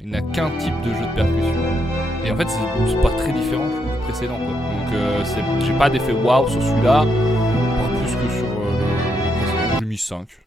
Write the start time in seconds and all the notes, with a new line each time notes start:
0.11 E1 E2 E3 G3 B3
0.29 E3 G4 F#5
0.49 D4
0.66 E1 E2 E4
0.83 E3 G4 F#5
1.01 F#4
1.17 E1 E2 E3 E4 C5 G5
1.36 E3 C5 G5
1.53 B3
1.70 E1 E2 C4
1.87 E3 C5 G5
2.19 A1 E3 A3
2.23 A2 C4
2.40 E3 C5 A5
2.58 E4
2.75 A1 A2 F#4
2.94 E3 C5 A5
3.11 E4
3.28 B1 B2 D#3 F#3 B3 D#4 B4 F#5
3.47 D#3 B4 F#5
3.83 B1 B2 B4
4.00 D#3 A4 F#5
4.19 B4
4.36 E1 E2 E3 G3 B3 G4 E5
4.74 D4
4.90 E4
5.26 F#4
5.43 C2 C3 C4 E4
5.79 G4
5.95 A4
6.31 B4
6.48 A1 A2 E3 A3 C#4 A4 E5
6.82 E4
7.00 F#4
7.35 E4
7.53 B1 B2 E3 G3 B3 G4
7.90 G3
8.08 D#3 F#3 B4 D#5
8.62 E1 E2 G3 B3 B4
8.80 E3 G3 E4 F#4
8.98 D5
9.16 E1 E2 E5
9.33 E3 G3 E4 F#4
9.53 F#5
9.68 E1 E2 E3 C4 E4 G4 E5